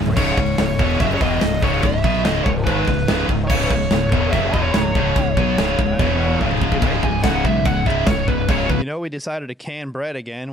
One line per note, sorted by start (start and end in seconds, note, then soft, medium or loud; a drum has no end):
0.00 0.15 C#1 medium
0.00 0.13 C#2 medium
0.00 0.13 G#2 medium
0.06 floor tom medium
0.16 0.36 C#1 loud
0.16 0.37 C#2 medium
0.16 0.37 G#2 loud
0.16 0.38 C#3 loud
0.16 1.00 C#5 loud
0.16 kick loud
0.16 crash loud
0.16 china medium
0.37 0.57 C#1 medium
0.37 0.54 C#2 medium
0.37 0.55 G#2 medium
0.37 kick loud
0.58 0.78 C#1 medium
0.58 0.75 C#2 medium
0.58 0.75 G#2 medium
0.58 snare loud
0.58 china medium
0.79 0.99 E1 loud
0.79 1.00 E2 medium
0.79 1.00 B2 medium
0.79 1.00 E3 loud
0.79 kick loud
1.00 1.20 F#1 loud
1.00 1.21 F#2 medium
1.00 1.21 C#3 medium
1.00 1.21 F#3 loud
1.00 1.05 E5 loud
1.00 kick loud
1.00 china medium
1.14 1.21 C#5 medium
1.21 1.40 E1 medium
1.21 1.42 E2 medium
1.21 1.42 B2 loud
1.21 1.42 E3 loud
1.21 1.60 D#5 loud
1.21 kick loud
1.41 1.62 C#1 medium
1.41 1.59 C#2 medium
1.41 1.59 G#2 medium
1.41 snare loud
1.41 china medium
1.62 1.82 C#1 medium
1.62 1.83 C#2 loud
1.62 1.84 G#2 loud
1.62 1.84 C#3 loud
1.62 1.83 C#5 loud
1.62 kick loud
1.83 2.03 C#1 medium
1.83 2.00 C#2 medium
1.83 2.01 G#2 medium
1.83 2.24 E5 medium
1.83 kick loud
1.83 china medium
2.04 2.24 B1 medium
2.04 2.25 B2 loud
2.04 2.25 F#3 loud
2.04 2.25 B3 loud
2.04 kick loud
2.24 2.45 C#1 medium
2.24 2.45 C#2 loud
2.24 2.45 G#2 loud
2.24 2.46 C#3 loud
2.24 2.43 D#5 loud
2.24 snare loud
2.24 china medium
2.44 2.65 C#1 medium
2.44 2.63 C#2 medium
2.44 2.63 G#2 medium
2.44 2.50 C#5 medium
2.44 kick loud
2.65 2.86 G#1 loud
2.65 2.87 G#2 medium
2.65 2.87 D#3 loud
2.65 2.87 G#3 loud
2.65 3.24 B4 medium
2.65 kick loud
2.65 china medium
2.88 3.07 C#1 medium
2.88 3.05 C#2 medium
2.88 3.05 G#2 medium
2.88 kick medium
3.08 3.28 C#1 medium
3.08 3.29 C#2 loud
3.08 3.29 G#2 loud
3.08 3.29 C#3 loud
3.08 snare loud
3.08 china medium
3.29 3.49 C#1 medium
3.29 3.46 C#2 medium
3.29 3.46 G#2 medium
3.29 kick medium
3.48 3.69 C#1 loud
3.48 3.70 C#2 loud
3.48 3.70 G#2 loud
3.48 3.71 C#3 loud
3.48 4.31 C#5 medium
3.48 kick loud
3.48 china medium
3.48 crash loud
3.71 3.90 C#1 medium
3.71 3.88 C#2 medium
3.71 3.88 G#2 medium
3.71 kick loud
3.91 4.11 C#1 medium
3.91 4.08 C#2 medium
3.91 4.08 G#2 medium
3.91 snare loud
3.91 china medium
4.12 4.32 E1 medium
4.12 4.33 E2 medium
4.12 4.33 B2 medium
4.12 4.33 E3 loud
4.12 kick loud
4.31 4.52 F#1 loud
4.31 4.54 F#2 medium
4.31 4.54 C#3 loud
4.31 4.54 F#3 loud
4.31 4.53 E5 loud
4.31 kick loud
4.31 china medium
4.53 4.73 E1 loud
4.53 4.74 E2 loud
4.53 4.75 B2 loud
4.53 4.75 E3 loud
4.53 4.62 D#5 loud
4.53 kick loud
4.62 4.73 C#5 medium
4.74 4.94 C#1 medium
4.74 4.92 C#2 medium
4.74 4.92 G#2 medium
4.74 6.37 C#5 medium
4.74 snare loud
4.74 china medium
4.95 5.15 C#1 loud
4.95 5.16 C#2 medium
4.95 5.16 G#2 loud
4.95 5.16 C#3 loud
4.95 kick loud
5.16 5.36 C#1 medium
5.16 5.33 C#2 medium
5.16 5.34 G#2 medium
5.16 kick loud
5.16 china medium
5.37 5.57 B1 medium
5.37 5.57 B2 loud
5.37 5.58 F#3 loud
5.37 5.58 B3 loud
5.37 kick loud
5.57 5.77 C#1 loud
5.57 5.77 C#2 medium
5.57 5.78 G#2 loud
5.57 5.79 C#3 loud
5.57 snare loud
5.57 china medium
5.78 5.98 C#1 medium
5.78 5.95 C#2 medium
5.78 5.96 G#2 medium
5.78 kick loud
5.99 6.38 E1 loud
5.99 6.40 E2 medium
5.99 6.41 B2 loud
5.99 6.41 E3 loud
5.99 kick loud
5.99 china medium
6.41 6.80 C#1 medium
6.41 6.81 C#2 loud
6.41 6.81 G#2 loud
6.41 6.82 C#3 loud
6.41 kick medium
6.51 mid tom medium
6.62 kick medium
6.72 kick medium
6.82 7.02 C#1 loud
6.82 7.02 C#2 medium
6.82 7.02 G#2 loud
6.82 7.03 C#3 medium
6.82 kick loud
6.82 crash medium
7.03 7.23 C#1 medium
7.03 7.23 C#2 medium
7.03 7.23 G#2 medium
7.03 7.23 G#5 loud
7.03 kick medium
7.23 7.44 C#1 medium
7.23 7.44 C#2 medium
7.23 7.44 G#2 medium
7.23 7.45 C#3 loud
7.23 7.44 F#5 medium
7.23 kick loud
7.23 snare loud
7.23 crash medium
7.44 7.65 B1 medium
7.44 7.64 C#2 medium
7.44 7.64 G#2 medium
7.44 8.47 C#3 medium
7.44 7.66 E5 medium
7.44 kick medium
7.65 7.85 C#1 medium
7.65 7.85 C#2 medium
7.65 7.85 G#2 medium
7.65 7.86 F#5 medium
7.65 kick loud
7.65 crash medium
7.86 8.06 C#1 medium
7.86 8.06 C#2 medium
7.86 8.06 G#2 medium
7.86 8.06 C#3 loud
7.86 8.07 E5 medium
7.86 kick medium
8.06 8.27 C#1 medium
8.06 8.26 C#2 medium
8.06 8.26 G#2 medium
8.06 8.28 C#5 medium
8.06 kick loud
8.06 snare loud
8.06 crash medium
8.28 8.48 C#1 medium
8.28 8.47 C#2 medium
8.28 8.47 G#2 medium
8.28 8.48 B4 medium
8.28 kick medium
8.48 8.68 C#1 loud
8.48 8.68 C#2 medium
8.48 8.68 G#2 loud
8.48 8.69 C#3 loud
8.48 8.69 C#5 medium
8.48 kick loud
8.48 crash medium
8.69 8.83 C#2 medium
8.69 8.83 G#2 medium
8.69 8.83 B4 medium
8.69 kick medium